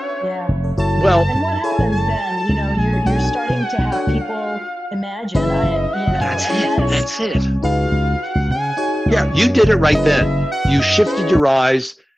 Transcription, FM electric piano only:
0.64 0.70 A4 medium
0.64 0.70 C#5 medium
0.78 1.17 E4 medium
0.78 1.17 F#4 medium
0.78 1.18 A4 medium
0.78 1.18 C#5 medium
1.64 2.16 E4 medium
1.64 2.16 G#4 medium
1.64 2.16 A4 medium
1.64 2.16 C#5 medium
2.92 2.99 A4 medium
2.92 2.99 C#5 medium
3.06 3.46 D4 medium
3.06 3.46 F#4 medium
3.06 3.46 A4 medium
3.06 3.46 C#5 medium
3.92 4.20 D4 medium
3.92 4.21 F#4 medium
3.92 4.21 A4 medium
3.92 4.21 C#5 medium
5.35 5.87 C#4 medium
5.35 5.87 E4 medium
5.35 5.87 G#4 medium
5.35 5.88 B4 medium
6.49 7.01 C#4 medium
6.49 7.02 E4 medium
6.49 7.02 G#4 medium
6.49 7.02 C#5 medium
7.63 8.15 D#4 medium
7.63 7.70 F4 medium
7.63 8.16 G#4 medium
7.63 8.16 B4 medium
7.70 8.19 F#4 medium
8.77 9.30 D#4 medium
8.77 9.30 F#4 medium
8.77 9.30 G#4 medium
8.77 9.30 C#5 medium
9.92 10.44 C#4 medium
9.92 10.44 E4 medium
9.92 10.45 G#4 medium
9.92 9.99 A#4 medium
9.99 10.48 B4 medium
11.06 11.40 C#4 medium
11.06 11.40 E4 medium
11.06 11.40 G#4 medium
11.06 11.40 B4 medium

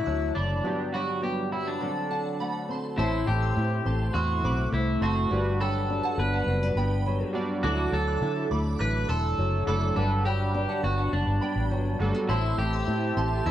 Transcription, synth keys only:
0.00 0.68 E3 medium
0.00 0.67 A3 medium
0.00 0.65 D4 medium
0.00 0.68 F#4 medium
0.64 0.86 F#3 medium
0.64 0.86 B3 medium
0.64 0.86 D4 medium
0.64 0.87 G4 medium
0.92 1.79 G3 medium
0.92 1.77 B3 medium
0.92 1.78 D4 medium
0.92 1.77 F#4 medium
1.80 2.74 F#3 medium
1.80 2.75 C4 medium
1.80 2.75 D4 medium
1.80 2.76 A4 medium
2.97 3.81 A3 medium
2.97 3.82 C4 medium
2.97 3.82 E4 medium
2.97 3.83 C5 medium
5.01 5.22 A3 medium
5.01 5.23 C4 medium
5.01 5.23 E4 medium
5.01 5.24 C5 medium
5.30 6.15 G3 medium
5.30 6.15 D4 medium
5.30 6.15 F#4 medium
5.30 6.16 B4 medium
7.33 7.55 G3 medium
7.33 7.55 D4 medium
7.33 7.56 F#4 medium
7.33 7.56 D5 medium
7.63 8.47 F#3 medium
7.63 8.47 D4 medium
7.63 8.48 E4 medium
7.63 8.48 A4 medium
9.66 9.88 F#3 medium
9.66 9.88 D4 medium
9.66 9.89 E4 medium
9.66 9.89 A4 medium
9.96 10.80 G3 medium
9.96 10.81 D4 medium
9.96 10.81 B4 medium
9.96 10.81 F#5 medium
11.99 12.21 G3 medium
11.99 12.21 D4 medium
11.99 12.21 F#4 medium
11.99 12.22 A4 loud
12.28 13.13 A3 medium
12.28 13.13 C4 medium
12.28 13.13 E4 medium
12.28 13.14 C5 medium

